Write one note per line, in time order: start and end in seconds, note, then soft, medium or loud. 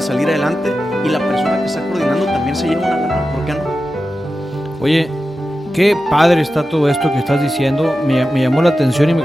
0.11 0.32 G3 soft
0.11 0.32 B3 soft
0.11 0.32 D4 soft
0.11 0.25 D5 medium
0.25 0.39 C5 medium
0.38 0.59 G3 soft
0.38 0.59 B3 soft
0.38 0.59 D4 soft
0.38 0.66 D5 medium
0.64 0.92 B2 soft
0.64 0.79 B4 medium
0.78 0.92 A4 medium
0.92 1.12 G3 soft
0.92 1.12 B3 soft
0.92 1.12 D4 soft
0.92 1.06 B4 medium
1.06 1.20 C5 medium
1.19 1.39 G3 soft
1.19 1.40 B3 soft
1.19 1.40 D4 soft
1.19 1.33 D5 medium
1.33 1.46 F#5 medium
1.45 1.66 G3 soft
1.45 1.66 B3 soft
1.45 1.66 D4 soft
1.45 2.00 E5 medium
1.74 1.93 G3 soft
1.74 1.93 B3 soft
1.74 1.93 D4 soft
2.00 2.20 G3 soft
2.00 2.20 B3 soft
2.00 2.21 D4 soft
2.00 2.27 D5 medium
2.27 2.55 E2 soft
2.27 2.69 G5 medium
2.55 2.75 G3 soft
2.55 2.75 B3 soft
2.55 2.76 E4 soft
2.69 2.83 E5 medium
2.82 3.03 G3 soft
2.82 3.03 B3 soft
2.82 3.04 E4 soft
2.82 3.08 F#5 medium
3.09 3.37 D2 medium
3.09 3.35 E5 medium
3.37 3.58 D3 soft
3.37 3.58 D4 soft
3.37 3.59 F#4 soft
3.51 3.66 D5 medium
3.65 3.87 D3 soft
3.65 3.87 D4 soft
3.65 3.87 F#4 soft
3.65 3.94 A4 medium
3.94 4.22 G2 soft
3.94 5.32 B4 soft
4.23 4.44 D3 soft
4.23 4.44 D4 soft
4.23 4.44 G4 soft
4.52 4.72 D3 soft
4.52 4.72 D4 soft
4.52 4.73 G4 soft
4.81 5.01 D3 soft
4.81 5.01 D4 soft
4.81 5.01 G4 soft
5.08 5.29 D3 soft
5.08 5.29 D4 soft
5.08 5.29 G4 soft
5.36 5.57 D3 soft
5.36 5.57 D4 soft
5.36 5.57 G4 soft
5.66 5.79 G3 soft
5.79 5.94 A#3 soft
5.92 6.07 G4 soft
5.92 6.06 A#5 medium
6.06 6.21 A#3 soft
6.06 6.20 A5 medium
6.18 6.34 G4 soft
6.18 6.84 G5 medium
6.34 6.45 A#3 soft
6.47 6.61 A#3 medium
6.61 6.76 D4 soft
6.74 6.89 G4 soft
6.89 7.03 D4 soft
6.89 7.03 F5 medium
7.00 7.17 G4 soft
7.00 7.29 G5 medium
7.17 7.31 D4 soft
7.28 7.43 C4 soft
7.28 7.54 F5 medium
7.44 7.58 D#4 soft
7.57 7.72 G#4 soft
7.71 7.86 D#4 soft
7.71 7.85 D#5 medium
7.83 7.99 G#4 soft
7.83 8.12 D5 medium
7.97 8.12 D#4 soft
8.11 8.25 C4 soft
8.11 8.49 D#5 medium
8.24 8.39 G#4 soft
8.39 8.54 D#4 soft
8.52 8.67 G#4 soft
8.52 8.67 F5 medium
8.65 8.81 D#4 soft
8.65 8.94 D#5 medium
8.81 8.95 G#4 soft
8.93 9.08 D3 soft
8.93 9.21 D5 medium
9.09 9.23 C4 soft
9.21 9.24 C5 medium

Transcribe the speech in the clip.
salir adelante y la persona que está coordinando también se lleva una lana, ¿por qué no? Oye, qué padre está todo esto que estás diciendo. Me, me llamó la atención y me